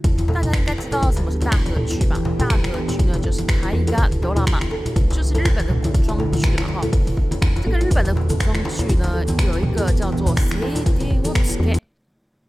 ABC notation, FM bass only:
X:1
M:4/4
L:1/8
Q:"Swing 16ths" 1/4=122
K:Em
V:1 name="FM bass" clef=bass
E,,3 z D,,4- | D,,6 z E,, | D,,3 z C,,4- | C,,6 E,, A,,, |
E,,3 z D,,4- | D,,6 z E,, |]